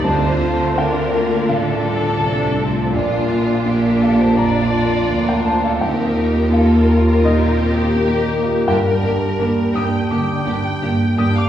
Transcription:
<<
  \new Staff \with { instrumentName = "Violin section" } { \time 4/4 \key d \phrygian \tempo 4 = 84 c''4 bes'4 a'2 | f'4. a'16 c''16 d''4~ d''16 bes'16 c''16 a'16 | bes'4 bes'4 g'2 | bes'4. g''8 g''4. g''16 f''16 | }
  \new Staff \with { instrumentName = "Grand piano" } { \time 4/4 \key d \phrygian << { a''4 g''4 f''2 | d''4. f''16 a''16 bes''4~ bes''16 g''16 a''16 f''16 | g''4 f''4 ees''2 | g''4. ees'''8 d'''4. ees'''16 d'''16 | } \\ { \tuplet 3/2 { d,8 f'8 a'8 c'8 c''8 f'8 a,8 f'8 a'8 c'8 a'8 f'8 } | \tuplet 3/2 { bes,,8 f'8 bes'8 bes8 bes'8 f'8 f,8 f'8 bes'8 bes8 bes'8 f'8 } | \tuplet 3/2 { ees,8 f'8 g'8 bes8 g'8 f'8 bes,8 f'8 g'8 bes8 g'8 f'8 } | \tuplet 3/2 { g,8 d'8 g'8 bes8 g'8 d'8 d8 d'8 g'8 bes8 g'8 d'8 } | } >> }
  \new Staff \with { instrumentName = "Violin section" } { \time 4/4 \key d \phrygian f'4 d'2. | f'4 g'4 f'2 | g'4 a'8 bes'4. bes'4 | g'8 g'8 g'8 g'8 g'8 g'8 g'8 g'8 | }
  \new Staff \with { instrumentName = "Viola section" } { \time 4/4 \key d \phrygian << { d'8 f'8 f'4 d'4 d'8 c'8 | d'4 d'2. | ees'4 f'2 g'4 | d'8 d'8 d'8 d'8 d'8 d'8 d'8 d'8 | } \\ { c'4 d'8 bes8 a8 g8 a4 | bes4 bes4 d'8 d'4. | c'8 bes4. ees'8 c'8 bes4 | bes8 bes8 bes8 bes8 bes8 bes8 bes8 bes8 | } >> }
  \new Staff \with { instrumentName = "Cello section" } { \clef bass \time 4/4 \key d \phrygian d2. c4 | bes,2. d,4 | ees,1 | g,8 g,8 g,8 g,8 g,8 g,8 g,8 g,8 | }
  \new Staff \with { instrumentName = "Double bass section" } { \clef bass \time 4/4 \key d \phrygian d,2. c,4 | bes,,2. d,4 | ees,1 | g,,8 g,,8 g,,8 g,,8 g,,8 g,,8 g,,8 g,,8 | }
>>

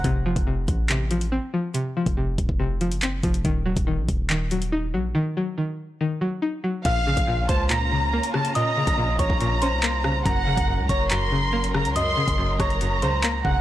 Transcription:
<<
  \new Staff \with { instrumentName = "Synth bell" } { \time 4/4 \key bes \minor \tempo 4 = 141 r1 | r1 | r1 | r1 |
<f'' f'''>4. <c'' c'''>8 <bes'' bes'''>2 | <ees'' ees'''>4. <des'' des'''>4 <c'' c'''>4. | <bes'' bes'''>4. <des'' des'''>8 <bes'' bes'''>2 | <ees'' ees'''>4. <des'' des'''>4 <c'' c'''>8 <bes'' bes'''>8 <ges'' ges'''>8 | }
  \new Staff \with { instrumentName = "Violin section" } { \time 4/4 \key bes \minor r1 | r1 | r1 | r1 |
f''4. a''8 bes''4. a''8 | bes''4. bes''2~ bes''8 | ges''4. bes''8 c'''4. bes''8 | c'''4. bes''2 ges''8 | }
  \new Staff \with { instrumentName = "String section" } { \time 4/4 \key bes \minor r1 | r1 | r1 | r1 |
<bes des' f'>1~ | <bes des' f'>1 | <ges des' bes'>1~ | <ges des' bes'>1 | }
  \new Staff \with { instrumentName = "Synth pluck" } { \clef bass \time 4/4 \key bes \minor c8 f8 c4 c8 f8 c'8 f8 | c8 f8 c4 c8 f8 c'8 f8 | ees8 ges8 ees4 ees8 ges8 ees'8 ges8 | ees8 ges8 ees4 ees8 ges8 ees'8 ges8 |
bes,8 des8 bes,4 bes,8 des8 bes8 des8 | bes,8 des8 bes,4 bes,8 des'8 bes8 des8 | ges,8 des8 ges,4 ges,8 des8 bes8 des8 | ges,8 des8 ges,4 ges,8 des8 bes8 des8 | }
  \new Staff \with { instrumentName = "808-style bass" } { \clef bass \time 4/4 \key bes \minor f,,8. f,,8. a,,4.~ a,,16 r8. | r8. f,,8. ees,,16 f,,4 ges,,8. f,,8 | ees,,8. ees,,8 bes,,16 ees,,2 bes,,8 | r1 |
bes,,8. bes,,8. des,4.~ des,16 r8. | r8. bes,,8. a,,16 bes,,4 c,4~ c,16 | ges,,8. ges,,8 des,16 ges,,2~ ges,,16 des,16~ | des,8 r16 ges,,8. ges,,4 des,4 f,,8 | }
  \new DrumStaff \with { instrumentName = "Drums" } \drummode { \time 4/4 <hh bd>8. <hh bd>16 r8 <hh bd>8 <hc hh>8 hh16 hh16 r4 | hh8. <hh bd>16 r8 <hh bd>16 bd16 r8 hh16 hh16 <hc hh>8 <hh bd>16 hh16 | <hh bd>8. <hh bd>16 r8 <hh bd>8 <hc hh>8 hh16 hh16 r4 | r4 r4 r4 r4 |
<cymc hh bd>8. <hh bd>16 r8 <hh bd>8 <hc hh>4 r16 hh16 ss16 hh16 | hh8. <hh bd>16 r8 <hh bd>16 bd16 hh8 hh8 <hc hh>8 ss8 | <hh bd>8. <hh bd>16 r8 <hh bd>8 <hc hh>4 r16 hh16 ss16 hh16 | hh8. <hh bd>16 r8 <hh bd ss>16 hh16 hh8 hh8 <hc hh>8 bd8 | }
>>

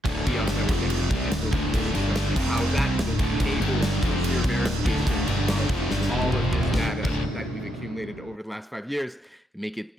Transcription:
<<
  \new Staff \with { instrumentName = "Distorted electric guitar" } { \clef bass \time 4/4 \key g \major \tempo 4 = 144 <d, a, d>8 <g, d g>4 <f, c f>4 <c g c'>8 <d, a,>8 <d, a, d>8 | <d, a, d>8 <g, d g>4 <f, c f>4 <c g c'>8 <d, a,>8 <d, a, d>8 | <d, a, d>8 <g, d g>4 <f, c f>4 <c g c'>8 <d, a,>8 <d, a, d>8 | <d, a, d>8 <g, d g>4 <f, c f>8 <g, d g>8 <f, c f>4. |
<d, a, d>16 r8 <d, a, d>8 r2 r8. | }
  \new Staff \with { instrumentName = "Overdriven electric guitar" } { \clef bass \time 4/4 \key g \major <d, a, d>8 <g, d g>4 <f, c f>4 <c g c'>8 <d, a,>8 <d, a, d>8 | <d, a, d>8 <g, d g>4 <f, c f>4 <c g c'>8 <d, a,>8 <d, a, d>8 | <d, a, d>8 <g, d g>4 <f, c f>4 <c g c'>8 <d, a,>8 <d, a, d>8 | <d, a, d>8 <g, d g>4 <f, c f>8 <g, d g>8 <f, c f>4. |
<d, a, d>16 r8 <d, a, d>8 r2 r8. | }
  \new Staff \with { instrumentName = "Fingered electric bass" } { \clef bass \time 4/4 \key g \major d,,8 g,,4 f,,4 c,8 d,,8 d,,8 | d,,8 g,,4 f,,4 c,8 d,,8 d,,8 | d,,8 g,,4 f,,4 c,8 d,,8 d,,8 | d,,8 g,,4 f,,8 g,,8 f,,4. |
d,,16 r8 d,,8 r2 r8. | }
  \new DrumStaff \with { instrumentName = "Drums" } \drummode { \time 4/4 <cymc bd>8 <cymc bd>8 <cymc sn>8 <cymc bd>8 cymc8 <cymc bd>8 <cymc sn>8 <cymc bd>8 | <cymc bd>8 cymc8 <cymc sn>8 <cymc bd>8 cymc8 <cymc bd>8 <cymc sn>8 <cymc bd>8 | <cymc bd>8 cymc8 <cymc sn>8 <cymc bd>8 cymc8 <cymc bd>8 <cymc sn>8 <cymc bd>16 sn16 | <cymc bd>8 cymc8 <cymc sn>8 <cymc bd>8 sn16 sn8 tommh16 toml8 tomfh16 tomfh16 |
<bd sn>8. <cymc bd>16 r4 r4 r4 | }
>>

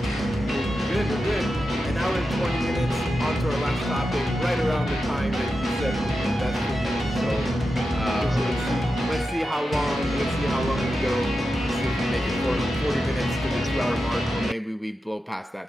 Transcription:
<<
  \new Staff \with { instrumentName = "Overdriven electric guitar" } { \time 4/4 \key cis \minor \tempo 4 = 198 r4. cis''4. gis'8 fis'8 | e'2 r4 <e' cis''>8 <gis' b'>8 | gis'2. r4 | cis''8 fis''8 fis''8 gis''8 fis''2~ |
fis''4 r8 gis''8 e''8 gis''8 fis''8 gis''8 | e''8 gis''8 fis''8 gis''8 e''8 gis''8 fis''8 e''8 | r4. gis''8 e''8 gis''8 fis''8 gis''8 | fis''8 gis''8 fis''8 gis''8 fis''8 gis''8 fis''8 <bis dis''>8 |
cis'4. e'4. r8 cis'8 | dis'4 cis'4 b8 cis'4 b8 | cis'4. e'4. r8 cis'8 | dis'4 cis'4 e'8 e'4 b8 | }
  \new Staff \with { instrumentName = "Distorted electric guitar" } { \clef bass \time 4/4 \key cis \minor <cis, gis, cis>8 <cis, gis,>8 <cis, gis,>8 <cis, gis, cis>8 <cis, gis,>8 <cis, gis, cis>8 <cis, gis,>8 <cis, gis,>8 | <cis, gis, cis>8 <cis, gis,>8 <cis, gis,>8 <cis, gis, cis>8 <cis, gis,>8 <cis, gis, cis>8 <cis, gis,>8 <cis, gis,>8 | <e, b, e>8 <e, b,>8 <e, b,>8 <e, b, e>8 <e, b,>8 <e, b, e>8 <e, b,>8 <b, fis b>8 | <b, fis b>8 <b, fis>8 <b, fis>8 <b, fis b>8 <b, fis>8 <b, fis b>8 <b, fis>8 <b, fis>8 |
<cis, gis, cis>8 <cis, gis,>8 <cis, gis,>8 <cis, gis, cis>8 <cis, gis,>8 <cis, gis, cis>8 <cis, gis,>8 <cis, gis,>8 | <cis, gis, cis>8 <cis, gis,>8 <cis, gis,>8 <cis, gis, cis>8 <cis, gis,>8 <cis, gis, cis>8 <cis, gis,>8 <cis, gis,>8 | <e, b, e>8 <e, b,>8 <e, b,>8 <e, b, e>8 <e, b,>8 <e, b, e>8 <e, b,>8 <b, fis b>8 | <b, fis b>8 <b, fis>8 <b, fis>8 <b, fis b>8 r2 |
<fis, cis fis>4. <e, b, e>2~ <e, b, e>8 | <cis, gis, cis>2~ <cis, gis, cis>8 <cis, gis, cis>8 <cis, gis, cis>4 | <fis, cis fis>4. <e, b, e>2~ <e, b, e>8 | <cis, gis, cis>2~ <cis, gis, cis>8 <cis, gis, cis>8 <cis, gis, cis>4 | }
  \new Staff \with { instrumentName = "Picked electric bass" } { \clef bass \time 4/4 \key cis \minor cis,,8 cis,,8 cis,,8 cis,,8 cis,,8 cis,,8 cis,,8 cis,,8 | cis,,8 cis,,8 cis,,8 cis,,8 cis,,8 cis,,8 cis,,8 cis,,8 | e,,8 e,,8 e,,8 e,,8 e,,8 e,,8 ais,,8 b,,8 | b,,8 b,,8 b,,8 b,,8 b,,8 b,,8 b,,8 b,,8 |
cis,,8 cis,,8 cis,,8 cis,,8 cis,,8 cis,,8 cis,,8 cis,,8 | cis,,8 cis,,8 cis,,8 cis,,8 cis,,8 cis,,8 cis,,8 fis,,8 | e,,8 e,,8 e,,8 e,,8 e,,8 e,,8 ais,,8 b,,8 | b,,8 b,,8 b,,8 b,,8 r2 |
fis,,8 fis,,8 fis,,8 e,,8 e,,8 e,,8 cis,8 e,,8 | cis,,8 cis,,8 cis,,8 gis,,8 cis,,8 cis,,8 b,,8 eis,,8 | fis,,8 fis,,8 fis,,8 e,,8 e,,8 e,,8 cis,8 e,,8 | cis,,8 cis,,8 cis,,8 gis,,8 cis,,8 cis,,8 b,,8 eis,,8 | }
  \new DrumStaff \with { instrumentName = "Drums" } \drummode { \time 4/4 <cymc bd>8 sn8 <cymc bd>8 sn8 <cymc bd>8 sn8 <cymc bd>8 sn8 | <cymc bd>8 sn8 <cymc bd>8 sn8 <cymc bd>8 sn8 <cymc bd>8 sn8 | <cymc bd>8 sn8 <cymc bd>8 sn8 <cymc bd>8 sn8 <cymc bd>8 sn8 | <cymc bd>8 sn8 <cymc bd>8 sn8 <cymc bd>8 sn8 <bd sn>8 tomfh8 |
<cymc bd>8 sn8 <cymc bd>8 sn8 <cymc bd>8 sn8 <cymc bd>8 sn8 | <cymc bd>8 sn8 <cymc bd>8 sn8 <cymc bd>8 sn8 <cymc bd>8 sn8 | <cymc bd>8 sn8 <cymc bd>8 sn8 <cymc bd>8 sn8 <cymc bd>8 sn8 | <cymc bd>8 sn8 <cymc bd>8 sn8 <cymc bd>4 r4 |
<cymc bd>8 sn8 <cymc bd>8 sn8 <cymc bd>8 sn8 <cymc bd>8 sn8 | <cymc bd>8 sn8 <cymc bd>8 sn8 <cymc bd>8 sn8 <cymc bd>8 sn8 | <cymc bd>8 sn8 <cymc bd>8 sn8 <cymc bd>8 sn8 <cymc bd>8 sn8 | <cymc bd>8 sn8 <cymc bd>8 sn8 <cymc bd>8 sn8 <bd sn>8 sn8 | }
>>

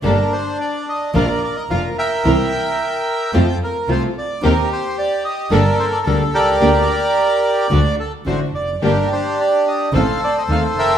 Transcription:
<<
  \new Staff \with { instrumentName = "Bandoneon" } { \time 4/4 \key g \minor \tempo 4 = 109 << { bes'8 c''8 d''8 ees''8 f''8 d''16 ees''16 f''8 g''8~ | g''2~ g''8 bes'8 c''8 d''8 | bes'8 c''8 d''8 ees''8 d''8 c''16 d''16 bes'8 d''8~ | d''2~ d''8 a'8 c''8 d''8 |
bes'8 c''8 d''8 ees''8 f''8 d''16 ees''16 f''8 g''8 | } \\ { d'2 <bes' d''>4. <bes' e''>8~ | <bes' e''>2 r2 | g'2 <a' bes'>4. <g' bes'>8~ | <g' bes'>2 r2 |
<d' g'>2 <a' c''>4. <bes' e''>8 | } >> }
  \new Staff \with { instrumentName = "String section" } { \time 4/4 \key g \minor <bes g' a'>8 r4. <d' f' bes'>8 r8 <d' f' bes'>8 r8 | <c' e' bes'>8 r4. <c' f' a'>8 r8 <c' f' a'>8 r8 | <c' ees' bes'>8 r4. <bes g' a'>8 r8 <bes g' a'>8 r8 | <bes d' g'>8 r4. <a d' fis'>8 r8 <a d' fis'>8 r8 |
<bes d' g'>8 r4. <c' ees' a'>8 r8 <c' ees' a'>8 r8 | }
  \new Staff \with { instrumentName = "Nylon-string guitar" } { \time 4/4 \key g \minor <d g bes d' a'>8 r4. <f bes d' f'>8 r8 <f bes d' f'>8 r8 | <c e bes c' e'>8 r4. <c f a c' f'>8 r8 <c f a c' f'>8 r8 | <ees bes c' g'>8 r4. <d g bes d' a'>8 r8 <d g bes d' a'>8 r8 | <d bes d' g'>8 r4. <d a d' fis'>8 r8 <d a d' fis'>8 r8 |
<d g bes d' g'>8 r4. <ees a c'>8 r8 <ees a c'>8 r8 | }
  \new Staff \with { instrumentName = "Double bass" } { \clef bass \time 4/4 \key g \minor g,,8 r4. bes,,8 r8 f,,8 r8 | c,8 r4. f,8 r8 c,8 r8 | ees,8 r4. g,,8 r8 d,8 c,8 | d,8 r4. d,8 r8 a,,8 f,,8 |
g,,8 r4. a,,8 r8 ees,8 f,,8 | }
>>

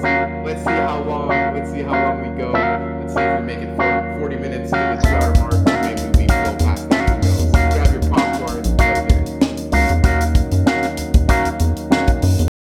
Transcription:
<<
  \new Staff \with { instrumentName = "Clean electric guitar" } { \time 4/4 \key ees \dorian \tempo 4 = 96 <des' ges' bes' f''>8 r8 <des' ges' bes' f''>8 r8 <des' ges' bes' f''>8 r8 <des' ges' bes' f''>8 r8 | <des' ges' bes' f''>8 r8 <des' ges' bes' f''>8 r8 <des' ges' bes' f''>8 r4 <des' ges' bes' f''>8 | <des' ges' bes' f''>8 r8 <des' ges' bes' f''>8 r8 <des' ges' bes' f''>8 r8 <des' ges' bes' f''>8 r8 | <des' ges' bes' f''>8 r8 <des' ges' bes' f''>8 r8 <des' ges' bes' f''>8 r4 <des' ges' bes' f''>8 |
<des' ges' bes' f''>8 r8 <des' ges' bes' f''>8 r8 <des' ges' bes' f''>8 r8 <des' ges' bes' f''>8 r8 | }
  \new Staff \with { instrumentName = "Tonewheel organ" } { \time 4/4 \key ees \dorian f'1~ | f'1 | ees'1~ | ees'1~ |
ees'1 | }
  \new Staff \with { instrumentName = "Tonewheel organ" } { \clef bass \time 4/4 \key ees \dorian <ees, ges bes des'>1~ | <ees, ges bes des'>1~ | <ees, ges bes des'>1~ | <ees, ges bes des'>1~ |
<ees, ges bes des'>1 | }
  \new Staff \with { instrumentName = "Analog synth bass" } { \clef bass \time 4/4 \key ees \dorian r1 | r1 | ees,8. ges,16 r8 ees,16 ees,16 r16 fes,16 fes,16 r8. ges,16 fes,16 | ees,8. ees,16 r8 bes,,16 bes,,16 r16 ees,16 ees,16 r8. des,16 fes,16 |
ees,8. ges,16 r8 ees,16 ees,16 r16 fes,16 fes,16 r8. ges,16 fes,16 | }
  \new DrumStaff \with { instrumentName = "Drums" } \drummode { \time 4/4 r4 r4 r4 r4 | r4 r4 r4 r4 | <hh bd>16 hh16 <hh bd>16 hh16 sn16 <hh sn>16 hh16 <hh bd>16 <hh bd>16 hh16 hh16 hh16 sn16 <hh bd>16 hho16 hh16 | <hh bd>16 hh16 <hh bd>16 hh16 sn16 <hh sn>16 hh16 hh16 <hh bd>16 hh16 <hh bd>16 hh16 sn16 hh16 hho16 hh16 |
<hh bd>16 hh16 <hh bd>16 hh16 sn16 <hh sn>16 hh16 <hh bd>16 <hh bd>16 hh16 hh16 hh16 sn16 <hh bd>16 hho16 hh16 | }
>>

